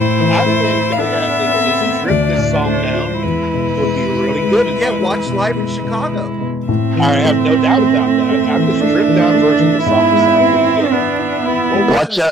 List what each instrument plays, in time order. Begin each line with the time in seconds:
Already playing: grand piano A2, cello A3, viola E4, violin C5
0.20 grand piano E3
0.46 grand piano A3, cello A3
0.71 grand piano E4
0.92 violin F5
0.98 cello B3, viola D4, grand piano A4, violin E5
1.26 grand piano E4
1.53 viola C4, grand piano A4
1.81 grand piano A3
2.08 grand piano D2, cello A3, viola D4, violin D5
2.38 grand piano A2
2.65 grand piano A3, violin C5
2.94 grand piano F4
3.20 grand piano E2, cello G#3, viola E4, violin B4
3.54 grand piano B2
3.83 grand piano G#3
4.13 grand piano E4
4.42 grand piano G#3
4.70 grand piano E4
4.99 grand piano G#3
5.26 grand piano B2
5.56 grand piano G#3
5.84 grand piano B2
6.13 grand piano G#3
6.41 grand piano B2
6.68 grand piano A2, cello C4, violin E5
6.96 grand piano E3
7.24 grand piano A3
7.50 grand piano E4
7.77 viola A3, grand piano A3
8.04 grand piano E4
8.31 grand piano A3
8.57 grand piano E3
8.81 grand piano A3, cello D4
9.08 grand piano E3
9.34 grand piano A3
9.59 grand piano E3
9.84 grand piano G#2, viola B3, cello E4
10.12 grand piano G#3
10.38 grand piano B3, viola C4
10.67 grand piano E4
10.91 cello B3, grand piano B3, viola D4
11.19 grand piano E4
11.45 grand piano B3, viola E4
11.73 grand piano G#3